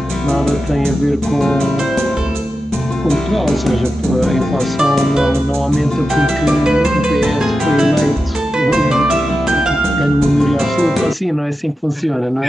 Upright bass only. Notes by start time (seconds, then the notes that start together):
Already playing: C2
0.66 D2
1.23 A1
2.17 D2
2.73 C2
3.67 D2
4.23 A1
5.16 D2
5.72 C2
6.66 D2
7.22 A1
8.16 D2
8.72 C2
9.66 D2
10.22 A1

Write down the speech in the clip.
nada tem a ver com, com Portugal, ou seja, a inflação não, não aumenta porque o PS foi eleito, ganha uma maioria absoluta, assim, não é assim que funciona, não é?